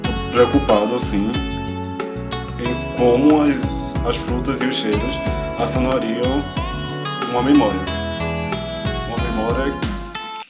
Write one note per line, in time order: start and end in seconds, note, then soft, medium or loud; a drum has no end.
0.03 0.29 F#1 medium
0.03 0.24 F#3 medium
0.03 2.63 F#3 medium
0.03 0.24 A3 medium
0.03 2.63 A3 medium
0.03 0.24 C#4 medium
0.03 7.83 C#4 medium
0.03 0.36 F#4 medium
0.03 2.63 F#4 medium
0.03 0.25 A4 medium
0.03 kick loud
0.03 closed hi-hat medium
0.21 closed hi-hat soft
0.36 0.73 F#1 medium
0.36 0.57 F#3 medium
0.36 0.57 A3 medium
0.36 0.57 C#4 medium
0.36 0.67 G#4 medium
0.36 0.57 A4 loud
0.36 closed hi-hat medium
0.53 kick medium
0.53 closed hi-hat soft
0.69 0.89 F#3 medium
0.69 0.90 A3 medium
0.69 0.90 C#4 medium
0.69 1.33 A4 medium
0.69 0.90 A4 medium
0.69 cross-stick loud
0.69 closed hi-hat medium
0.86 closed hi-hat soft
1.02 1.27 C#2 medium
1.02 1.22 F#3 medium
1.02 1.22 A3 medium
1.02 1.23 C#4 medium
1.02 1.23 F#4 medium
1.02 kick medium
1.02 closed hi-hat medium
1.19 closed hi-hat soft
1.34 1.55 F#3 medium
1.34 1.55 A3 medium
1.34 1.55 C#4 medium
1.34 1.96 A4 medium
1.34 1.56 A4 medium
1.34 kick medium
1.34 closed hi-hat medium
1.51 1.63 F#1 medium
1.51 closed hi-hat medium
1.67 1.92 F#2 medium
1.67 1.87 F#3 medium
1.67 1.87 A3 medium
1.67 1.88 C#4 medium
1.67 1.88 A4 medium
1.67 closed hi-hat medium
1.84 closed hi-hat medium
1.99 2.20 F#3 medium
1.99 2.20 A3 medium
1.99 2.20 C#4 medium
1.99 2.20 A4 medium
1.99 cross-stick medium
1.99 closed hi-hat medium
2.16 2.28 B1 medium
2.16 closed hi-hat medium
2.32 2.45 B1 medium
2.32 2.52 F#3 medium
2.32 2.52 A3 medium
2.32 2.53 C#4 medium
2.32 2.41 F#4 medium
2.32 2.53 A4 medium
2.32 closed hi-hat medium
2.48 2.61 C2 medium
2.48 closed hi-hat soft
2.64 2.89 C#2 loud
2.64 2.85 E3 medium
2.64 5.24 G#3 medium
2.64 2.85 B3 medium
2.64 7.83 B3 medium
2.64 2.85 C#4 medium
2.64 4.57 E4 medium
2.64 5.24 E4 medium
2.64 2.85 G#4 medium
2.64 closed hi-hat medium
2.81 closed hi-hat soft
2.96 3.22 C#2 medium
2.96 3.17 E3 medium
2.96 3.17 B3 medium
2.96 3.18 C#4 medium
2.96 3.18 G#4 loud
2.96 closed hi-hat medium
3.14 closed hi-hat soft
3.29 3.55 B1 medium
3.29 3.50 E3 medium
3.29 3.50 B3 medium
3.29 3.50 C#4 medium
3.29 3.51 G#4 medium
3.29 cross-stick loud
3.29 closed hi-hat medium
3.47 closed hi-hat soft
3.62 3.87 B1 medium
3.62 3.83 E3 medium
3.62 3.83 B3 medium
3.62 3.83 C#4 medium
3.62 3.83 G#4 medium
3.62 kick medium
3.62 closed hi-hat medium
3.79 closed hi-hat soft
3.95 4.20 C#2 medium
3.95 4.15 E3 medium
3.95 4.16 B3 medium
3.95 4.16 C#4 medium
3.95 4.16 G#4 medium
3.95 kick medium
3.95 closed hi-hat medium
4.12 closed hi-hat medium
4.27 4.52 C#2 medium
4.27 4.48 E3 medium
4.27 4.48 B3 medium
4.27 4.48 C#4 medium
4.27 4.49 G#4 medium
4.27 kick medium
4.27 closed hi-hat medium
4.45 closed hi-hat soft
4.61 4.81 E3 loud
4.61 4.81 B3 medium
4.61 4.81 C#4 medium
4.61 4.81 G#4 loud
4.61 cross-stick medium
4.61 closed hi-hat medium
4.78 closed hi-hat medium
4.93 5.18 C#2 medium
4.93 5.13 E3 medium
4.93 5.14 B3 medium
4.93 5.14 C#4 medium
4.93 6.28 E4 medium
4.93 5.14 G#4 medium
4.93 kick medium
4.93 closed hi-hat medium
5.10 closed hi-hat soft
5.26 5.51 D2 loud
5.26 5.46 D3 medium
5.26 7.84 F#3 medium
5.26 5.46 B3 medium
5.26 5.46 C#4 medium
5.26 7.84 D4 medium
5.26 5.47 F#4 loud
5.26 kick loud
5.26 closed hi-hat medium
5.43 closed hi-hat soft
5.58 5.95 D2 medium
5.58 5.79 D3 medium
5.58 5.79 B3 medium
5.58 5.79 C#4 medium
5.58 5.79 F#4 loud
5.58 closed hi-hat medium
5.75 kick medium
5.75 closed hi-hat soft
5.91 6.11 D3 medium
5.91 6.11 B3 medium
5.91 6.12 C#4 medium
5.91 6.12 F#4 medium
5.91 cross-stick loud
5.91 closed hi-hat medium
6.08 closed hi-hat soft
6.24 6.48 F#2 medium
6.24 6.44 D3 medium
6.24 6.44 B3 medium
6.24 6.44 C#4 medium
6.24 6.56 F#4 medium
6.24 6.44 F#4 medium
6.24 kick medium
6.24 closed hi-hat medium
6.41 closed hi-hat soft
6.56 6.76 D3 medium
6.56 6.77 B3 medium
6.56 6.77 C#4 medium
6.56 7.05 F#4 loud
6.56 6.77 F#4 medium
6.56 kick medium
6.56 closed hi-hat medium
6.73 6.85 D2 medium
6.73 closed hi-hat medium
6.89 7.13 D3 medium
6.89 7.09 D3 medium
6.89 7.09 B3 medium
6.89 7.09 C#4 medium
6.89 7.10 F#4 medium
6.89 closed hi-hat medium
7.05 7.54 G#4 loud
7.05 closed hi-hat soft
7.22 7.42 D3 medium
7.22 7.42 B3 medium
7.22 7.42 C#4 medium
7.22 7.42 F#4 medium
7.22 cross-stick medium
7.22 closed hi-hat medium
7.38 7.50 D2 medium
7.38 closed hi-hat medium
7.54 7.67 D2 medium
7.54 7.74 D3 medium
7.54 7.74 B3 medium
7.54 7.75 C#4 medium
7.54 7.87 F#4 medium
7.54 7.75 F#4 medium
7.54 closed hi-hat medium
7.71 7.83 D#2 medium
7.71 closed hi-hat soft
7.87 8.12 E2 loud
7.87 9.16 B2 medium
7.87 8.07 E3 medium
7.87 9.16 E3 medium
7.87 8.07 G#3 medium
7.87 9.81 G#3 medium
7.87 8.07 B3 medium
7.87 8.17 E4 medium
7.87 9.16 E4 medium
7.87 8.07 G#4 loud
7.87 closed hi-hat medium
8.04 closed hi-hat soft
8.19 8.44 E2 medium
8.19 8.39 E3 medium
8.19 8.40 G#3 medium
8.19 8.40 B3 medium
8.19 8.53 D4 medium
8.19 8.40 G#4 medium
8.19 closed hi-hat medium
8.37 closed hi-hat soft
8.52 8.77 B1 medium
8.52 8.72 E3 medium
8.52 8.72 G#3 medium
8.52 8.72 B3 medium
8.52 8.83 E4 medium
8.52 8.73 G#4 medium
8.52 cross-stick loud
8.52 closed hi-hat medium
8.69 closed hi-hat soft
8.84 9.09 B1 medium
8.84 9.05 E3 medium
8.84 9.05 G#3 medium
8.84 9.05 B3 medium
8.84 9.19 F#4 medium
8.84 9.05 G#4 medium
8.84 kick medium
8.84 closed hi-hat medium
9.01 closed hi-hat medium
9.17 9.42 C#2 medium
9.17 9.83 C#3 medium
9.17 9.37 F3 medium
9.17 9.38 B3 medium
9.17 9.83 B3 medium
9.17 9.38 C#4 medium
9.17 9.83 F4 medium
9.17 10.12 F4 medium
9.17 9.38 G#4 medium
9.17 kick medium
9.17 closed hi-hat medium
9.33 closed hi-hat soft
9.49 9.74 C#2 medium
9.49 9.70 F3 medium
9.49 9.70 B3 medium
9.49 9.70 C#4 medium
9.49 9.70 G#4 medium
9.49 kick medium
9.49 closed hi-hat medium
9.66 closed hi-hat soft
9.82 kick loud
9.82 snare medium
10.15 10.42 A4 medium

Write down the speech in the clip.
preocupado assim em como as, as frutas e os cheiros acionariam uma memória. Uma memória